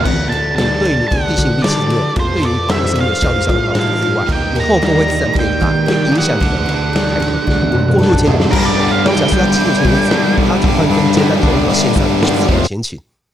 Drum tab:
CC |x---------------|----------------|----------------|----------------|
RD |--x-x-x-x-x-x-x-|x-x-x-x-x-x-x-x-|x-x-x-x-x-x-x-x-|x-x-x-x---------|
HH |----------------|----------------|----------------|----------------|
SD |----oo------o---|----o-------o---|----oo------o---|----oo--o---o--o|
T1 |----------------|----------------|----------------|---------o------|
T2 |----------------|----------------|----------------|----------oo----|
FT |----------------|----------------|----------------|--------------o-|
BD |o-------o-o-----|o-------o-o-----|o-------o-o-----|o-------o----o--|

CC |x---------------|----------------|
RD |----------------|----------------|
HH |--o-o-o-o-o-o-o-|o-o-o-o-o-o-o-o-|
SD |----o-------o---|---oo-------o---|
T1 |----------------|----------------|
T2 |----------------|----------------|
FT |----------------|----------------|
BD |o-----o---o---o-|o-----o---o---o-|